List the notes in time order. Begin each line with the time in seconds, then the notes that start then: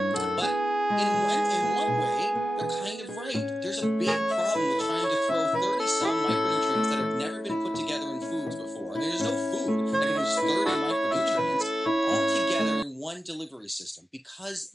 Already playing: G2 A3 C#4 E4 C#5
0.15 F#2 A4
0.41 E2 B3 G#4
0.90 G#3
1.14 E3
1.63 B3
1.87 B2
2.35 B3
2.61 E3
3.09 G#4
3.34 A2 C#4
3.82 A3
4.06 E3 G#4 A#4 C#5
4.33 E5
4.55 E4 B4
4.80 E2 A4
5.06 C#5
5.29 C#4 E5
5.53 E3 B4
5.80 A4
6.01 E4 A4
6.28 A2 C#4
6.75 A3
7.00 E3
7.49 E4
7.74 E2
8.22 C#4
8.47 E3
8.95 E4
9.20 A2 C#4
9.68 A3
9.93 E3 C#5
10.18 E5
10.40 E4 B4
10.66 E2 D4 F#4 A4
10.91 C#5
11.13 C#4 E5
11.39 E3 B4
11.61 A4
11.86 E4 C#5
12.11 A2 C#4
12.59 A3